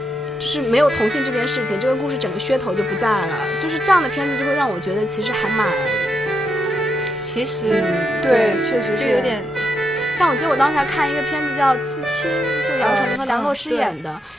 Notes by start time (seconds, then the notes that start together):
Already playing: D3 D4 E4 F#4
0.89 E4
1.10 F#4
1.31 D4
2.76 F#4
2.87 G4
2.98 E4
3.28 F#4
3.39 G4
3.69 A4
3.80 G4
4.10 A4
4.21 B4
4.41 D5
4.62 D3
5.22 B4
5.33 A4
5.44 B4
5.64 C5
5.85 B4
6.05 A4
6.26 G4
6.46 F#4
6.66 A4
6.73 B4
6.77 A4
6.89 B4
7.70 E4
7.80 F#4
7.89 D4
8.22 E4
8.32 F#4
8.52 E4
8.72 D4
9.55 D3 B4
9.76 A4
9.97 B4
10.17 A4
10.38 G4
10.43 F#4
10.48 G4
10.59 F#4
10.79 F#4
10.86 G4
10.93 F#4
12.03 D5
12.22 C5
12.43 B4
12.63 C5
12.85 D5
13.06 B4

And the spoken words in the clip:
就是没有同性这件事情，这个故事整个噱头就不在了。就是这样的片子就会让我觉得其实还蛮，其实对，确实是有点。像我记得我当时看一个片子叫《刺青》，就杨丞琳和梁洛施演的，